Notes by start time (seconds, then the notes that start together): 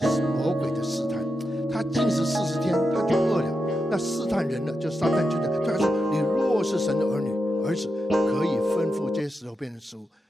0.02 C#3 A#3 D#4 E4 C#5
1.94 C#3 A#3 D#4 E4 D#5
2.35 D#5 G#5
2.73 A#4 E5
2.95 G#4 C#5
3.10 D#3 A#3 F4 G4 C#5
5.03 D#3 A#3 F4 G4 C#5
5.13 D#5
5.79 G#3 D#4 G4 A#4 C5
8.10 G#3 D#4 G4 A#4 C5